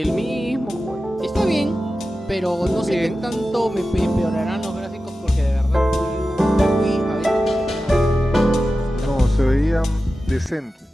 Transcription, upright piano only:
0, 0, Header, 1, 2, 480
1, 0, Start_track
1, 0, Key_signature, 0, "major"
1, 0, Tempo, 653595
1, 33, Time_signature, 4, 2, 24, 8
1, 7682, End_track
2, 0, Start_track
2, 0, Title_t, "Upright piano"
2, 0, Program_c, 0, 0
2, 23, Note_on_c, 0, 38, 33
2, 36, Note_on_c, 0, 48, 28
2, 49, Note_on_c, 0, 53, 32
2, 60, Note_on_c, 0, 64, 36
2, 522, Note_on_c, 0, 65, 33
2, 642, Note_on_c, 0, 67, 38
2, 747, Note_off_c, 0, 65, 0
2, 760, Note_on_c, 0, 69, 40
2, 847, Note_off_c, 0, 67, 0
2, 881, Note_on_c, 0, 72, 38
2, 905, Note_off_c, 0, 69, 0
2, 983, Note_off_c, 0, 53, 0
2, 990, Note_off_c, 0, 38, 0
2, 990, Note_on_c, 0, 43, 43
2, 994, Note_on_c, 0, 53, 38
2, 996, Note_off_c, 0, 48, 0
2, 999, Note_on_c, 0, 57, 41
2, 1003, Note_on_c, 0, 60, 45
2, 1009, Note_off_c, 0, 64, 0
2, 1046, Note_off_c, 0, 72, 0
2, 1920, Note_on_c, 0, 38, 42
2, 1948, Note_on_c, 0, 48, 38
2, 1954, Note_off_c, 0, 43, 0
2, 1956, Note_off_c, 0, 53, 0
2, 1959, Note_off_c, 0, 57, 0
2, 1960, Note_off_c, 0, 60, 0
2, 1974, Note_on_c, 0, 53, 38
2, 1998, Note_on_c, 0, 64, 44
2, 2439, Note_on_c, 0, 69, 35
2, 2601, Note_on_c, 0, 67, 37
2, 2743, Note_off_c, 0, 69, 0
2, 2765, Note_on_c, 0, 65, 42
2, 2850, Note_off_c, 0, 67, 0
2, 2899, Note_off_c, 0, 38, 0
2, 2913, Note_off_c, 0, 48, 0
2, 2916, Note_off_c, 0, 53, 0
2, 2922, Note_on_c, 0, 43, 42
2, 2927, Note_on_c, 0, 53, 38
2, 2931, Note_on_c, 0, 57, 41
2, 2936, Note_on_c, 0, 60, 46
2, 2938, Note_off_c, 0, 64, 0
2, 3012, Note_off_c, 0, 65, 0
2, 3880, Note_off_c, 0, 43, 0
2, 3883, Note_off_c, 0, 53, 0
2, 3885, Note_off_c, 0, 57, 0
2, 3887, Note_off_c, 0, 60, 0
2, 4218, Note_on_c, 0, 72, 68
2, 4223, Note_on_c, 0, 64, 48
2, 4224, Note_on_c, 0, 69, 51
2, 4687, Note_on_c, 0, 52, 55
2, 4692, Note_on_c, 0, 55, 51
2, 4696, Note_on_c, 0, 57, 52
2, 4702, Note_on_c, 0, 62, 62
2, 4815, Note_off_c, 0, 72, 0
2, 4842, Note_off_c, 0, 69, 0
2, 4842, Note_on_c, 0, 74, 75
2, 4853, Note_on_c, 0, 69, 58
2, 4854, Note_on_c, 0, 67, 57
2, 5145, Note_off_c, 0, 64, 0
2, 5288, Note_off_c, 0, 52, 0
2, 5291, Note_off_c, 0, 55, 0
2, 5293, Note_off_c, 0, 57, 0
2, 5295, Note_off_c, 0, 62, 0
2, 5323, Note_off_c, 0, 69, 0
2, 5323, Note_on_c, 0, 76, 80
2, 5325, Note_off_c, 0, 67, 0
2, 5334, Note_off_c, 0, 74, 0
2, 5334, Note_on_c, 0, 69, 57
2, 5336, Note_on_c, 0, 67, 62
2, 5771, Note_off_c, 0, 76, 0
2, 5776, Note_off_c, 0, 69, 0
2, 5777, Note_off_c, 0, 67, 0
2, 5797, Note_on_c, 0, 74, 76
2, 5814, Note_on_c, 0, 68, 63
2, 5817, Note_on_c, 0, 65, 59
2, 6122, Note_on_c, 0, 53, 56
2, 6125, Note_on_c, 0, 56, 53
2, 6125, Note_on_c, 0, 71, 79
2, 6129, Note_on_c, 0, 59, 52
2, 6130, Note_off_c, 0, 68, 0
2, 6132, Note_on_c, 0, 62, 59
2, 6135, Note_off_c, 0, 74, 0
2, 6141, Note_on_c, 0, 68, 46
2, 6261, Note_off_c, 0, 53, 0
2, 6262, Note_off_c, 0, 56, 0
2, 6264, Note_off_c, 0, 59, 0
2, 6266, Note_off_c, 0, 62, 0
2, 6575, Note_off_c, 0, 71, 0
2, 6737, Note_off_c, 0, 65, 0
2, 7063, Note_off_c, 0, 68, 0
2, 7682, End_track
0, 0, End_of_file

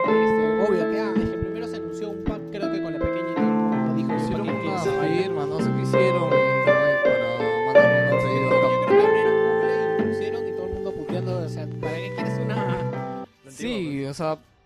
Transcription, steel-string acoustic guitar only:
0, 0, Header, 1, 2, 480
1, 0, Start_track
1, 0, Key_signature, 0, "minor"
1, 0, Tempo, 735294
1, 33, Time_signature, 12, 3, 24, 8
1, 8646, End_track
2, 0, Start_track
2, 0, Title_t, "Steel-string acoustic guitar"
2, 0, Program_c, 0, 25
2, 25, Note_on_c, 0, 50, 72
2, 52, Note_on_c, 0, 69, 80
2, 277, Note_on_c, 0, 64, 40
2, 462, Note_off_c, 0, 50, 0
2, 521, Note_off_c, 0, 64, 0
2, 524, Note_on_c, 0, 64, 43
2, 756, Note_on_c, 0, 57, 63
2, 1188, Note_off_c, 0, 57, 0
2, 1475, Note_on_c, 0, 50, 69
2, 1709, Note_off_c, 0, 64, 0
2, 1712, Note_on_c, 0, 64, 51
2, 1908, Note_off_c, 0, 50, 0
2, 1960, Note_off_c, 0, 69, 0
2, 1963, Note_on_c, 0, 72, 44
2, 2193, Note_on_c, 0, 50, 62
2, 2429, Note_on_c, 0, 48, 64
2, 2435, Note_off_c, 0, 50, 0
2, 2667, Note_off_c, 0, 48, 0
2, 2670, Note_on_c, 0, 47, 64
2, 2914, Note_off_c, 0, 47, 0
2, 2922, Note_on_c, 0, 45, 79
2, 2924, Note_off_c, 0, 72, 0
2, 2926, Note_on_c, 0, 72, 51
2, 3163, Note_off_c, 0, 64, 0
2, 3165, Note_on_c, 0, 67, 45
2, 3352, Note_off_c, 0, 45, 0
2, 3645, Note_on_c, 0, 57, 62
2, 3649, Note_on_c, 0, 60, 48
2, 3871, Note_off_c, 0, 72, 0
2, 3874, Note_on_c, 0, 72, 93
2, 4073, Note_off_c, 0, 57, 0
2, 4114, Note_off_c, 0, 72, 0
2, 4122, Note_on_c, 0, 72, 93
2, 4352, Note_off_c, 0, 72, 0
2, 4355, Note_on_c, 0, 74, 109
2, 4361, Note_on_c, 0, 45, 69
2, 4596, Note_off_c, 0, 74, 0
2, 4602, Note_on_c, 0, 72, 95
2, 4791, Note_off_c, 0, 45, 0
2, 4827, Note_off_c, 0, 72, 0
2, 4829, Note_on_c, 0, 69, 87
2, 5057, Note_off_c, 0, 69, 0
2, 5060, Note_on_c, 0, 74, 103
2, 5076, Note_on_c, 0, 57, 65
2, 5296, Note_off_c, 0, 74, 0
2, 5299, Note_on_c, 0, 72, 87
2, 5508, Note_off_c, 0, 57, 0
2, 5546, Note_off_c, 0, 72, 0
2, 5553, Note_on_c, 0, 72, 89
2, 5771, Note_off_c, 0, 67, 0
2, 5790, Note_on_c, 0, 45, 73
2, 5795, Note_off_c, 0, 72, 0
2, 5811, Note_on_c, 0, 69, 78
2, 6037, Note_on_c, 0, 67, 42
2, 6225, Note_off_c, 0, 45, 0
2, 6276, Note_off_c, 0, 67, 0
2, 6283, Note_on_c, 0, 67, 44
2, 6521, Note_off_c, 0, 60, 0
2, 6525, Note_on_c, 0, 57, 64
2, 6952, Note_off_c, 0, 57, 0
2, 7238, Note_on_c, 0, 45, 73
2, 7668, Note_off_c, 0, 45, 0
2, 7718, Note_off_c, 0, 69, 0
2, 7720, Note_on_c, 0, 71, 44
2, 7949, Note_on_c, 0, 45, 61
2, 8192, Note_off_c, 0, 45, 0
2, 8201, Note_on_c, 0, 47, 62
2, 8437, Note_off_c, 0, 47, 0
2, 8439, Note_on_c, 0, 48, 58
2, 8646, Note_off_c, 0, 48, 0
2, 8646, Note_off_c, 0, 67, 0
2, 8646, Note_off_c, 0, 71, 0
2, 8646, End_track
0, 0, End_of_file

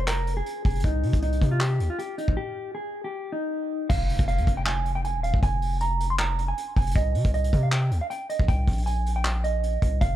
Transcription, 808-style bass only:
0, 0, Header, 1, 2, 480
1, 0, Start_track
1, 0, Key_signature, -4, "minor"
1, 0, Tempo, 382166
1, 1056, Time_signature, 4, 2, 24, 8
1, 12751, End_track
2, 0, Start_track
2, 0, Title_t, "808-style bass"
2, 0, Program_c, 0, 38
2, 0, Note_on_c, 0, 29, 111
2, 526, Note_off_c, 0, 29, 0
2, 817, Note_on_c, 0, 29, 102
2, 1047, Note_off_c, 0, 29, 0
2, 1056, Note_on_c, 0, 36, 105
2, 1297, Note_on_c, 0, 48, 99
2, 1316, Note_off_c, 0, 36, 0
2, 1418, Note_off_c, 0, 48, 0
2, 1424, Note_on_c, 0, 36, 103
2, 1763, Note_off_c, 0, 36, 0
2, 1777, Note_on_c, 0, 48, 110
2, 2257, Note_on_c, 0, 39, 101
2, 2276, Note_off_c, 0, 48, 0
2, 2378, Note_off_c, 0, 39, 0
2, 2865, Note_on_c, 0, 34, 103
2, 2973, Note_off_c, 0, 34, 0
2, 4897, Note_on_c, 0, 29, 110
2, 5249, Note_off_c, 0, 29, 0
2, 5264, Note_on_c, 0, 29, 109
2, 5504, Note_on_c, 0, 41, 104
2, 5523, Note_off_c, 0, 29, 0
2, 5611, Note_off_c, 0, 41, 0
2, 5617, Note_on_c, 0, 29, 107
2, 6464, Note_on_c, 0, 27, 100
2, 6483, Note_off_c, 0, 29, 0
2, 6692, Note_off_c, 0, 27, 0
2, 6704, Note_on_c, 0, 36, 106
2, 6809, Note_off_c, 0, 36, 0
2, 6816, Note_on_c, 0, 29, 113
2, 8206, Note_off_c, 0, 29, 0
2, 8497, Note_on_c, 0, 29, 105
2, 8727, Note_off_c, 0, 29, 0
2, 8736, Note_on_c, 0, 36, 108
2, 8977, Note_on_c, 0, 48, 103
2, 8996, Note_off_c, 0, 36, 0
2, 9098, Note_off_c, 0, 48, 0
2, 9104, Note_on_c, 0, 36, 103
2, 9443, Note_off_c, 0, 36, 0
2, 9458, Note_on_c, 0, 48, 112
2, 9937, Note_on_c, 0, 39, 101
2, 9956, Note_off_c, 0, 48, 0
2, 10058, Note_off_c, 0, 39, 0
2, 10544, Note_on_c, 0, 34, 103
2, 10649, Note_off_c, 0, 34, 0
2, 10657, Note_on_c, 0, 36, 116
2, 10887, Note_off_c, 0, 36, 0
2, 10896, Note_on_c, 0, 34, 101
2, 12286, Note_off_c, 0, 34, 0
2, 12337, Note_on_c, 0, 36, 105
2, 12567, Note_off_c, 0, 36, 0
2, 12577, Note_on_c, 0, 29, 112
2, 12751, Note_off_c, 0, 29, 0
2, 12751, End_track
0, 0, End_of_file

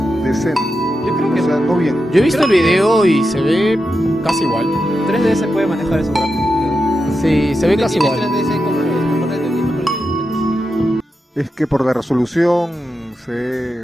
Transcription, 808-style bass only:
0, 0, Header, 1, 2, 480
1, 0, Start_track
1, 0, Tempo, 465116
1, 346, Time_signature, 4, 2, 24, 8
1, 11356, End_track
2, 0, Start_track
2, 0, Title_t, "808-style bass"
2, 0, Program_c, 0, 38
2, 0, Note_on_c, 0, 38, 104
2, 317, Note_off_c, 0, 38, 0
2, 346, Note_on_c, 0, 28, 104
2, 1037, Note_off_c, 0, 28, 0
2, 1065, Note_on_c, 0, 28, 97
2, 2224, Note_off_c, 0, 28, 0
2, 2266, Note_on_c, 0, 30, 108
2, 2626, Note_on_c, 0, 42, 102
2, 2642, Note_off_c, 0, 30, 0
2, 2740, Note_off_c, 0, 42, 0
2, 2746, Note_on_c, 0, 30, 107
2, 3207, Note_off_c, 0, 30, 0
2, 3465, Note_on_c, 0, 30, 112
2, 3946, Note_on_c, 0, 42, 97
2, 3962, Note_off_c, 0, 30, 0
2, 4067, Note_on_c, 0, 30, 101
2, 4082, Note_off_c, 0, 42, 0
2, 4180, Note_off_c, 0, 30, 0
2, 4187, Note_on_c, 0, 31, 111
2, 4878, Note_off_c, 0, 31, 0
2, 4906, Note_on_c, 0, 31, 101
2, 6065, Note_off_c, 0, 31, 0
2, 6106, Note_on_c, 0, 38, 110
2, 6566, Note_off_c, 0, 38, 0
2, 6585, Note_on_c, 0, 38, 104
2, 7277, Note_off_c, 0, 38, 0
2, 7305, Note_on_c, 0, 38, 102
2, 7997, Note_off_c, 0, 38, 0
2, 8025, Note_on_c, 0, 28, 117
2, 8716, Note_off_c, 0, 28, 0
2, 8745, Note_on_c, 0, 28, 98
2, 9904, Note_off_c, 0, 28, 0
2, 9946, Note_on_c, 0, 30, 105
2, 10306, Note_on_c, 0, 42, 108
2, 10321, Note_off_c, 0, 30, 0
2, 10420, Note_off_c, 0, 42, 0
2, 10425, Note_on_c, 0, 30, 111
2, 10886, Note_off_c, 0, 30, 0
2, 11146, Note_on_c, 0, 30, 111
2, 11356, Note_off_c, 0, 30, 0
2, 11356, End_track
0, 0, End_of_file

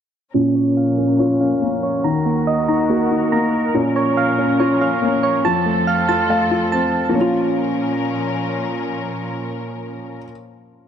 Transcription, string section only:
0, 0, Header, 1, 2, 480
1, 0, Start_track
1, 0, Key_signature, -5, "minor"
1, 0, Tempo, 425532
1, 386, Time_signature, 4, 2, 24, 8
1, 12262, End_track
2, 0, Start_track
2, 0, Title_t, "String section"
2, 0, Program_c, 0, 48
2, 386, Note_on_c, 0, 46, 74
2, 386, Note_on_c, 0, 61, 70
2, 386, Note_on_c, 0, 70, 84
2, 387, Note_on_c, 0, 53, 68
2, 2287, Note_off_c, 0, 46, 0
2, 2287, Note_off_c, 0, 53, 0
2, 2287, Note_off_c, 0, 61, 0
2, 2287, Note_off_c, 0, 70, 0
2, 2306, Note_on_c, 0, 39, 77
2, 2306, Note_on_c, 0, 51, 70
2, 2307, Note_on_c, 0, 66, 72
2, 2307, Note_on_c, 0, 70, 87
2, 4207, Note_off_c, 0, 39, 0
2, 4207, Note_off_c, 0, 51, 0
2, 4207, Note_off_c, 0, 66, 0
2, 4228, Note_on_c, 0, 46, 77
2, 4228, Note_on_c, 0, 53, 72
2, 4228, Note_on_c, 0, 61, 72
2, 6108, Note_off_c, 0, 70, 0
2, 6128, Note_off_c, 0, 46, 0
2, 6128, Note_off_c, 0, 61, 0
2, 6144, Note_on_c, 0, 41, 79
2, 6144, Note_on_c, 0, 60, 75
2, 6145, Note_on_c, 0, 69, 89
2, 8029, Note_off_c, 0, 53, 0
2, 8046, Note_off_c, 0, 41, 0
2, 8046, Note_off_c, 0, 60, 0
2, 8047, Note_off_c, 0, 69, 0
2, 8068, Note_on_c, 0, 46, 78
2, 8068, Note_on_c, 0, 53, 71
2, 8068, Note_on_c, 0, 61, 72
2, 8068, Note_on_c, 0, 70, 83
2, 11544, Note_off_c, 0, 53, 0
2, 11544, Note_off_c, 0, 61, 0
2, 11544, Note_off_c, 0, 70, 0
2, 11545, Note_off_c, 0, 46, 0
2, 12262, End_track
0, 0, End_of_file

